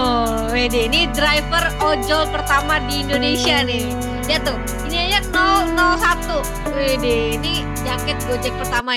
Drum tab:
SH |x-xxx-xxx-xxx-xx|x-xxx-xxx-xxx-xx|x-xxx-xxx-xxx-xx|x-xxx-xxx-xxx-xx|

SH |x-xxx-xxx-xxx-xx|